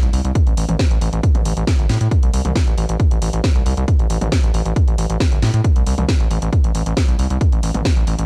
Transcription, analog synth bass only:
0.02 C2
0.13 C2
0.24 C2
0.46 A1
0.57 A1
0.69 A1
0.91 A1
1.01 A1
1.13 A1
1.35 A1
1.45 A1
1.57 A1
1.79 G1
1.89 A2
2.01 A2
2.23 C2
2.34 C2
2.45 C2
2.67 A1
2.78 A1
2.89 A1
3.11 A1
3.22 A1
3.33 A1
3.55 C2
3.66 C2
3.77 C2
3.99 A1
4.10 A1
4.21 A1
4.43 A1
4.54 A1
4.66 A1
4.88 A1
4.98 A1
5.10 A1
5.32 G1
5.42 A2
5.54 A2
5.76 C2
5.87 C2
5.98 C2
6.20 A1
6.31 A1
6.42 A1
6.64 A1
6.75 A1
6.86 A1
7.08 C2
7.19 C2
7.30 C2
7.52 A1
7.63 A1
7.74 A1
7.96 A1
8.07 A1
8.19 A1

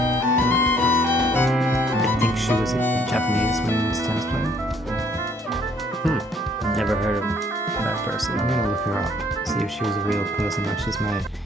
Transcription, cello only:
Already playing: B2
0.22 B3
0.78 E2
1.35 C3
1.93 A2
2.49 B2
3.09 E2
4.89 A2
5.47 B2
6.06 A2
6.64 G#2
7.21 G#3
7.79 A2
8.36 F2
8.93 E2
9.49 D2
10.07 E2
10.66 F2

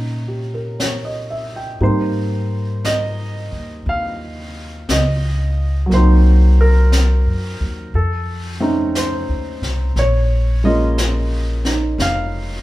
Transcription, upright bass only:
Already playing: A#2
1.80 G#2
3.52 D#2
3.86 D#2
4.89 C#2
5.91 C2
7.26 F#2
7.61 D#2
7.94 F2
9.29 D#2
9.62 C2
9.96 A#1
11.98 F1

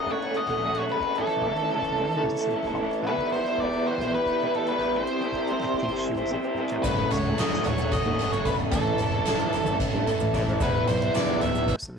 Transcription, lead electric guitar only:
Already playing: D#5
0.11 C#5
0.37 D#5
0.78 C#5
0.92 B4
1.18 A4
3.07 B4
3.32 C5
3.60 D5
3.87 C5
4.14 B4
4.56 A4
4.68 B4
4.96 C5
6.83 B4
7.11 C#5
7.39 D#5
7.67 C#5
7.93 D#5
8.33 C#5
8.45 B4
8.72 A4
10.63 B4
10.88 C5
11.15 D5
11.42 E5

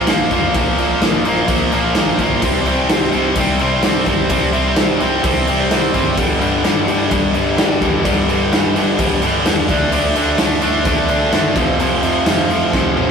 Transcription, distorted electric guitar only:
0.08 A#2 F3 A#3
0.32 A#2 F3 A#3
0.56 A#2 F3 A#3
0.79 A#2 F3 A#3
1.01 A#2 F3 A#3
1.25 A#2 F3 A#3
1.48 A#2 F3 A#3
1.73 A#2 F3 A#3
1.96 A#2 F3 A#3
2.20 A#2 F3 A#3
2.43 C3 G3 C4
2.67 C3 G3 C4
2.90 C3 G3 C4
3.13 C3 G3 C4
3.37 C3 G3 C4
3.60 C3 G3 C4
3.83 C3 G3 C4
4.07 C3 G3 C4
4.30 C3 G3 C4
4.53 C3 G3 C4
4.76 C3 G3 C4
5.00 C3 G3 C4
5.24 C3 G3 C4
5.47 C3 G3 C4
5.71 C3 G3 C4
5.94 C3 G3 C4
6.17 G2 D3 G3
6.41 G2 D3 G3
6.64 G2 D3 G3
6.87 G2 D3 G3
7.10 G2 D3 G3
7.34 G2 D3 G3
7.58 G2 D3 G3
7.80 G2 D3 G3
8.04 G2 D3 G3
8.29 G2 D3 G3
8.53 G2 D3 G3
8.76 G2 D3 G3
8.99 G2 D3 G3
9.22 G2 D3 G3
9.46 G2 D3 G3
9.69 D3 A3 D4
9.92 D3 A3 D4
10.15 D3 A3 D4
10.39 D3 A3 D4
10.62 D3 A3 D4
10.86 D3 A3 D4
11.09 D3 A3 D4
11.32 D3 A3 D4
11.55 F2 C3 F3
11.79 F2 C3 F3
12.02 F2 C3 F3
12.26 F2 C3 F3
12.50 F2 C3 F3
12.73 F2 C3 F3
12.96 F2 C3 F3

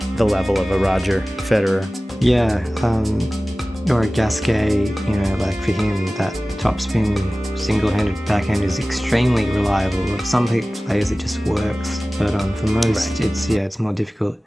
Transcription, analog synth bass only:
0.01 C2
2.22 D2
3.60 D2
4.42 D2
6.34 A1
6.62 C2
8.00 D#2
8.82 C2
11.03 D2
12.40 D2
13.22 D2

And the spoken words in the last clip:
the level of a Roger Federer. Yeah. Um. Or a Gasquet. You know, like for him, that top spin single-handed backhand is extremely reliable. Of some players, it just works, but um, for most, Right. it's yeah, it's more difficult.